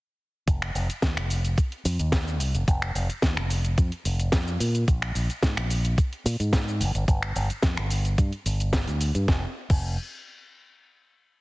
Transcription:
0.48 0.71 F1 loud
0.48 kick loud
0.48 closed hi-hat medium
0.48 shaker soft
0.62 finger snap medium
0.62 closed hi-hat soft
0.75 0.87 F1 loud
0.75 open hi-hat loud
0.75 shaker medium
0.89 muted fingered electric bass stroke soft
0.89 closed hi-hat medium
0.89 shaker soft
1.02 1.14 D#2 medium
1.02 kick loud
1.02 snare loud
1.02 closed hi-hat medium
1.02 shaker soft
1.17 1.54 F1 medium
1.17 finger snap medium
1.30 open hi-hat medium
1.30 shaker medium
1.45 closed hi-hat medium
1.45 shaker soft
1.58 kick loud
1.58 closed hi-hat medium
1.58 shaker soft
1.72 closed hi-hat soft
1.85 1.97 F2 loud
1.85 open hi-hat loud
1.85 shaker medium
1.99 2.40 D#2 medium
1.99 closed hi-hat medium
1.99 shaker soft
2.12 kick loud
2.12 snare loud
2.12 closed hi-hat medium
2.12 shaker soft
2.27 shaker soft
2.40 2.52 C2 medium
2.40 open hi-hat medium
2.40 shaker medium
2.55 2.66 F1 medium
2.55 closed hi-hat medium
2.55 shaker soft
2.68 2.91 F1 loud
2.68 kick loud
2.68 closed hi-hat medium
2.68 shaker soft
2.82 finger snap medium
2.82 closed hi-hat soft
2.95 3.07 F1 medium
2.95 open hi-hat loud
2.95 shaker medium
3.09 muted fingered electric bass stroke soft
3.09 closed hi-hat medium
3.09 shaker soft
3.22 3.35 D#2 medium
3.22 kick loud
3.22 snare loud
3.22 closed hi-hat medium
3.22 shaker soft
3.37 3.74 F1 medium
3.37 finger snap medium
3.50 open hi-hat loud
3.50 shaker medium
3.65 closed hi-hat medium
3.65 shaker soft
3.78 3.90 F2 loud
3.78 kick loud
3.78 closed hi-hat medium
3.78 shaker soft
3.92 closed hi-hat soft
4.05 4.28 F1 loud
4.05 open hi-hat loud
4.05 shaker medium
4.20 closed hi-hat medium
4.20 shaker soft
4.32 4.56 F2 medium
4.32 kick loud
4.32 snare loud
4.32 closed hi-hat medium
4.32 shaker soft
4.47 shaker soft
4.60 4.83 A#2 medium
4.60 open hi-hat loud
4.60 shaker medium
4.75 closed hi-hat medium
4.75 shaker soft
4.88 5.11 A#1 loud
4.88 kick loud
4.88 closed hi-hat medium
4.88 shaker soft
5.02 finger snap medium
5.02 closed hi-hat soft
5.15 5.27 A#1 loud
5.15 open hi-hat loud
5.15 shaker medium
5.29 muted fingered electric bass stroke soft
5.29 closed hi-hat medium
5.29 shaker soft
5.43 5.55 G#2 medium
5.43 kick loud
5.43 snare loud
5.43 closed hi-hat medium
5.43 shaker soft
5.57 5.94 A#1 medium
5.57 finger snap medium
5.70 open hi-hat loud
5.70 shaker medium
5.85 closed hi-hat soft
5.85 shaker soft
5.98 kick loud
5.98 closed hi-hat medium
5.98 shaker soft
6.13 closed hi-hat soft
6.25 6.37 A#2 loud
6.25 open hi-hat loud
6.25 shaker medium
6.40 6.82 G#2 loud
6.40 closed hi-hat medium
6.40 shaker soft
6.53 kick loud
6.53 snare loud
6.53 closed hi-hat medium
6.53 shaker soft
6.68 shaker soft
6.80 6.92 G1 medium
6.80 open hi-hat loud
6.80 shaker medium
6.95 7.06 G1 medium
6.95 closed hi-hat soft
6.95 shaker soft
7.08 7.31 G1 loud
7.08 kick loud
7.08 closed hi-hat medium
7.08 shaker soft
7.22 finger snap medium
7.22 closed hi-hat soft
7.36 7.48 G1 loud
7.36 open hi-hat loud
7.36 shaker medium
7.50 muted fingered electric bass stroke soft
7.50 closed hi-hat soft
7.50 shaker soft
7.62 7.75 F2 medium
7.62 kick loud
7.62 snare loud
7.62 closed hi-hat medium
7.62 shaker soft
7.77 8.15 G1 loud
7.77 finger snap medium
7.91 open hi-hat loud
7.91 shaker medium
8.05 closed hi-hat medium
8.05 shaker soft
8.18 8.30 G2 loud
8.18 kick loud
8.18 closed hi-hat medium
8.18 shaker soft
8.33 closed hi-hat soft
8.46 8.84 G1 medium
8.46 open hi-hat loud
8.46 shaker medium
8.60 closed hi-hat medium
8.60 shaker soft
8.73 kick loud
8.73 snare loud
8.73 closed hi-hat medium
8.73 shaker soft
8.87 9.10 D2 medium
8.87 closed hi-hat soft
8.87 shaker soft
9.01 open hi-hat loud
9.01 shaker medium
9.15 9.26 G2 medium
9.15 closed hi-hat soft
9.15 shaker soft
9.28 9.44 F1 loud
9.28 kick loud
9.28 snare medium
9.70 9.96 F1 loud
9.70 kick loud
9.70 crash medium

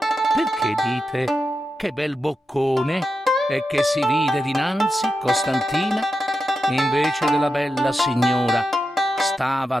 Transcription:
0.00 2.24 A2 medium
0.00 0.09 A4 medium
0.11 0.16 A4 medium
0.17 0.23 A4 medium
0.25 0.29 A4 medium
0.31 0.36 A4 medium
0.38 0.44 A4 medium
0.47 0.52 A4 medium
0.53 0.59 A4 medium
0.62 0.67 A4 medium
0.78 1.22 G4 medium
1.28 2.75 D4 medium
2.77 3.01 F4 medium
3.02 3.26 G4 medium
3.27 3.75 D5 medium
3.78 4.02 D5 medium
4.02 4.27 A4 medium
4.28 4.53 G4 medium
4.55 4.78 G4 medium
4.80 5.03 A4 medium
5.04 5.28 G4 medium
5.28 8.21 G3 medium
5.28 5.35 G4 medium
5.36 5.43 G4 medium
5.44 5.51 G4 medium
5.53 5.60 G4 medium
5.61 5.67 G4 medium
5.68 5.73 G4 medium
5.74 5.81 G4 medium
5.82 5.88 G4 soft
5.91 5.96 G4 medium
5.97 6.01 G4 medium
6.02 6.09 G4 medium
6.13 6.18 G4 soft
6.20 6.25 G4 medium
6.28 6.33 G4 medium
6.34 6.39 G4 medium
6.40 6.46 G4 medium
6.48 6.54 G4 medium
6.56 6.61 G4 medium
6.63 6.68 G4 medium
6.78 7.00 A4 medium
7.04 7.19 G4 medium
7.22 9.38 D3 medium
7.22 7.27 F4 medium
7.28 7.72 D4 medium
7.77 7.98 D4 medium
7.99 8.21 F4 medium
8.22 8.45 G4 medium
8.48 8.71 G4 medium
8.73 8.95 F4 medium
8.97 9.19 G4 medium
9.18 9.38 G3 medium
9.18 9.38 G4 medium

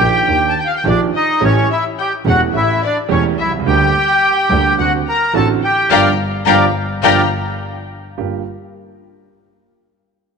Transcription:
0.00 0.23 A#1 medium
0.00 0.24 A#1 medium
0.00 0.23 A#2 medium
0.00 0.23 D#3 medium
0.00 0.23 A#3 medium
0.00 0.24 D4 medium
0.00 0.24 G4 medium
0.00 0.46 G4 medium
0.00 0.45 G5 medium
0.00 0.54 G5 loud
0.27 0.52 D#2 medium
0.27 0.52 D#3 medium
0.27 0.52 A#3 soft
0.27 0.52 D4 soft
0.27 0.52 G4 medium
0.49 0.57 A5 medium
0.49 0.58 A5 medium
0.58 0.66 G5 medium
0.58 0.68 G5 medium
0.67 0.75 F5 medium
0.67 0.76 F5 medium
0.76 0.84 G5 medium
0.76 0.86 G5 medium
0.84 1.08 A#1 loud
0.84 1.09 A#1 medium
0.84 1.09 A#2 medium
0.84 1.09 D#3 medium
0.84 1.09 A#3 medium
0.84 1.09 D4 medium
0.84 1.09 G4 medium
0.84 0.99 D5 medium
0.89 1.01 D4 medium
0.89 1.01 D5 medium
1.15 1.41 D#4 medium
1.15 1.40 D#5 medium
1.15 1.44 D#5 medium
1.41 1.65 A1 medium
1.41 1.65 A1 loud
1.41 1.65 A2 medium
1.41 1.64 E3 medium
1.41 1.65 A3 medium
1.41 1.65 C#4 medium
1.41 1.69 C#4 medium
1.41 1.65 G4 medium
1.41 1.68 C#5 medium
1.41 1.69 C#5 medium
1.71 1.84 E4 medium
1.71 1.83 E5 medium
1.71 1.85 E5 medium
1.99 2.12 G4 medium
1.99 2.11 G5 medium
1.99 2.13 G5 medium
2.25 2.49 E1 medium
2.25 2.49 E1 loud
2.25 2.49 E2 medium
2.25 2.49 E3 medium
2.25 2.49 A3 medium
2.25 2.49 C#4 medium
2.25 2.41 F#4 medium
2.25 2.49 G4 medium
2.25 2.40 F#5 medium
2.29 2.41 F#5 medium
2.53 2.77 A1 medium
2.53 2.77 A2 medium
2.53 2.77 E3 medium
2.53 2.77 A3 soft
2.53 2.77 C#4 soft
2.53 2.81 E4 medium
2.53 2.77 G4 medium
2.53 2.80 E5 medium
2.53 2.81 E5 medium
2.83 2.98 D4 medium
2.83 2.95 D5 medium
2.83 2.98 D5 medium
3.08 3.33 E1 medium
3.08 3.33 E2 medium
3.08 3.33 E3 medium
3.08 3.33 A3 medium
3.08 3.33 C#4 medium
3.08 3.24 C#4 medium
3.08 3.33 G4 medium
3.08 3.24 C#5 medium
3.38 3.65 C2 medium
3.38 3.52 E4 medium
3.38 3.51 E5 medium
3.38 3.52 E5 medium
3.44 3.52 B1 medium
3.51 3.58 C2 medium
3.59 3.66 C#2 medium
3.66 3.89 D2 loud
3.66 3.90 D2 medium
3.66 3.90 D3 medium
3.66 3.90 G3 medium
3.66 3.90 A#3 medium
3.66 3.90 G4 medium
3.66 4.75 G4 medium
3.66 4.75 G5 medium
3.66 4.75 G5 loud
4.50 4.73 D2 loud
4.50 4.74 D2 medium
4.50 4.74 D3 medium
4.50 4.74 G3 medium
4.50 4.74 A#3 medium
4.50 4.74 G4 medium
4.78 5.01 D2 medium
4.78 5.02 D2 medium
4.78 5.02 D3 medium
4.78 5.02 A3 soft
4.78 5.02 C4 soft
4.78 5.02 F#4 medium
4.78 4.93 F#4 medium
4.78 4.91 F#5 medium
4.78 4.93 F#5 medium
5.07 5.34 A#4 medium
5.07 5.33 A#5 medium
5.34 5.58 A1 medium
5.34 5.58 A2 medium
5.34 5.57 D3 medium
5.34 5.58 A3 medium
5.34 5.58 C4 medium
5.34 5.58 F#4 medium
5.34 5.48 A4 medium
5.34 5.48 A5 medium
5.34 5.48 A5 loud
5.63 5.90 G4 medium
5.63 5.89 G5 medium
5.90 6.11 G1 medium
5.90 6.09 D3 medium
5.90 6.09 F3 medium
5.90 6.09 G3 medium
5.90 6.09 G4 medium
5.90 6.08 A#4 loud
5.90 6.09 D5 medium
5.90 6.08 F5 loud
5.90 6.08 G5 medium
5.90 6.08 A#5 medium
6.46 6.67 G1 loud
6.46 6.65 D3 medium
6.46 6.65 F3 loud
6.46 6.65 G3 loud
6.46 6.65 G4 loud
6.46 6.65 A#4 loud
6.46 6.65 D5 medium
6.46 6.64 F5 medium
6.46 6.64 G5 medium
6.46 6.64 A#5 medium
7.03 7.24 G1 loud
7.03 7.21 D3 medium
7.03 7.22 F3 medium
7.03 7.22 G3 medium
7.03 7.22 G4 medium
7.03 7.22 A#4 medium
7.03 7.22 D5 medium
7.03 7.21 F5 medium
7.03 7.21 G5 loud
7.03 7.22 A#5 medium
8.18 8.41 G1 medium
8.18 8.41 G2 medium
8.18 8.41 A#3 soft
8.18 8.41 F4 soft
8.18 8.41 G4 medium

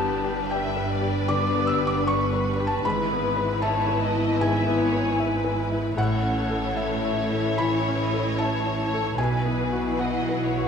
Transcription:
0.00 2.81 G1 medium
0.00 1.24 G2 medium
0.00 2.81 G2 medium
0.00 2.88 G2 medium
0.00 2.81 G3 medium
0.00 0.39 B3 soft
0.00 2.80 B3 medium
0.00 2.81 D4 medium
0.00 0.49 G4 medium
0.00 2.81 B4 medium
0.00 0.46 A5 loud
0.00 0.48 A5 medium
0.10 1.66 B3 soft
0.24 0.66 G4 soft
0.50 2.05 G4 soft
0.50 0.92 D5 soft
0.50 0.89 E5 medium
0.50 1.28 G5 medium
0.50 1.25 G5 medium
0.77 1.18 B4 soft
0.90 2.45 D4 medium
0.90 2.07 D5 medium
1.01 1.43 G4 soft
1.28 2.88 D3 medium
1.28 1.70 D3 soft
1.28 1.64 D6 medium
1.28 1.67 D6 medium
1.55 1.96 B3 soft
1.67 3.22 B3 soft
1.67 1.87 E6 medium
1.67 1.85 E6 medium
1.81 2.23 G4 soft
1.87 2.06 D6 medium
1.87 2.05 D6 medium
2.06 2.88 G4 medium
2.06 3.59 B4 medium
2.06 2.49 D5 medium
2.06 2.65 C#6 medium
2.06 2.62 C#6 medium
2.33 2.75 B4 soft
2.46 2.88 D4 soft
2.60 2.85 G4 medium
2.65 2.84 A5 medium
2.84 5.94 G#1 medium
2.84 4.39 G#2 medium
2.84 5.94 G#2 medium
2.84 4.37 G#2 medium
2.84 5.94 E3 medium
2.84 5.83 B3 medium
2.84 5.83 E4 medium
2.84 5.94 E4 medium
2.84 5.94 B4 medium
2.84 3.62 B5 medium
2.84 3.58 B5 medium
3.12 3.53 B3 soft
3.23 4.78 B3 soft
3.37 3.78 B4 soft
3.62 5.18 B4 soft
3.62 4.01 C#5 medium
3.62 4.04 E5 medium
3.62 4.36 A5 medium
3.62 4.39 A5 medium
3.88 4.30 B4 medium
4.01 5.57 E4 medium
4.01 4.40 D#5 medium
4.14 4.56 E4 soft
4.39 6.01 G#2 medium
4.39 5.94 G#2 soft
4.39 4.79 E5 medium
4.39 5.68 G#5 medium
4.39 5.94 G#5 medium
4.67 5.08 B3 soft
4.79 6.01 B3 soft
4.79 5.19 C#5 medium
4.93 5.35 B4 soft
5.19 6.01 B4 medium
5.19 5.98 B4 medium
5.19 5.62 E5 medium
5.44 5.87 B4 soft
5.58 7.16 E4 medium
5.72 5.98 E4 soft
5.97 9.14 A1 medium
5.97 9.21 A2 medium
5.97 7.55 A2 medium
5.97 9.14 A2 medium
5.97 9.15 E3 medium
5.97 9.15 C#4 medium
5.97 9.15 E4 medium
5.97 7.55 A4 medium
5.97 9.14 C#5 medium
5.97 6.72 F#5 medium
5.97 6.75 F#5 medium
6.23 6.65 C#4 soft
6.36 7.98 C#4 soft
6.50 6.93 A4 soft
6.76 8.38 A4 soft
6.76 7.55 E5 medium
6.76 7.59 E5 medium
7.05 7.48 C#5 medium
7.17 8.78 E4 medium
7.33 7.76 A4 soft
7.57 9.21 E3 medium
7.57 8.02 E3 soft
7.57 7.98 C#5 medium
7.57 8.34 B5 medium
7.57 8.39 B5 medium
7.88 8.29 C#4 soft
7.99 9.22 C#4 soft
7.99 8.39 D#5 medium
8.14 8.55 A4 soft
8.38 9.21 A4 medium
8.38 8.77 C#5 medium
8.38 8.82 E5 soft
8.38 9.14 A5 medium
8.38 9.19 A5 medium
8.67 9.08 C#5 soft
8.78 10.42 E4 soft
8.78 9.17 C#5 medium
8.94 9.19 A4 soft
9.18 10.68 B1 medium
9.18 10.68 B2 medium
9.18 10.68 E3 medium
9.18 10.68 B3 medium
9.18 10.68 E4 medium
9.18 9.97 B4 medium
9.18 10.68 B4 medium
9.18 9.95 G#5 medium
9.18 9.98 G#5 medium
9.45 9.88 B3 soft
9.59 10.68 B3 soft
9.73 10.16 F#4 soft
9.99 10.45 E4 soft
9.99 10.68 F#4 soft
9.99 10.42 D#5 medium
9.99 10.68 F#5 medium
10.29 10.68 B4 soft
10.42 10.68 E4 soft
10.42 10.68 C#5 medium
10.58 10.68 F#4 soft

